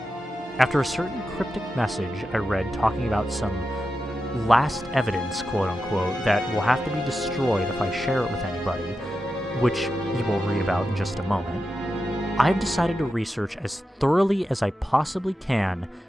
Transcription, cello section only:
0.04 F4
1.18 A4
2.30 A#4
2.87 G#4
3.44 A#4
4.04 F#4
4.66 F4
5.76 G#4
6.30 A#4
6.85 G#4
7.40 F4
7.95 G#4
9.02 A#4
9.54 G4
10.07 E4
11.14 F4
11.67 A#4

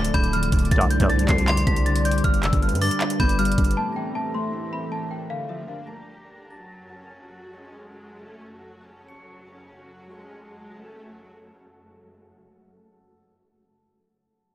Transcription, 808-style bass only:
Already playing: D1
0.14 D1
0.52 D1
0.71 C2
1.00 C2
1.29 C2
1.67 C2
2.24 G1
2.43 F1
2.53 G1
2.72 G2
3.20 G1
3.58 G1

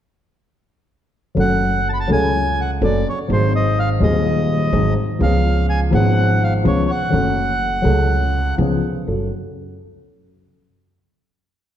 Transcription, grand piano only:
1.36 F#2 F#3 A3 C#4 A4
2.08 C#2 C#3 F#3 A3 C#4
2.12 A4
2.82 F#2 F#3 A3 C#4 A4
3.28 G#1 G#2 F#3 C4 D#4
3.32 G#4
4.00 D#1 D#2 F#3 C4 D#4 G#4
4.73 G#1 G#2 F#3 C4 D#4 G#4
5.19 C#2 C#3 F3 B3 C#4 G#4
5.91 G#1 G#2 F3 B3 C#4 G#4
6.64 C#2 C#3 F3 B3 C#4 G#4
7.11 F#2 F#3 A3 C#4 A4
7.82 C#2 C#3 F#3 A3 C#4 A4
8.58 C#2 C#3 F3 B3 C#4 G#4
9.08 F#2 C#4 F#4 A4

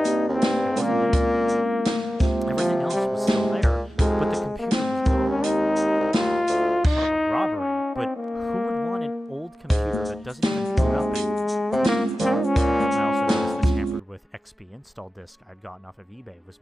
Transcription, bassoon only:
Already playing: G2
0.28 D#2
0.41 G2
0.78 A#2
1.13 A#2
2.20 C3
3.28 C3
3.63 A#2
3.99 F2
5.06 D#2
6.00 C2
6.13 D#2
6.49 D2
9.70 G#2
10.78 C3
11.72 C3
12.20 A#2
12.56 A#2
13.27 F2

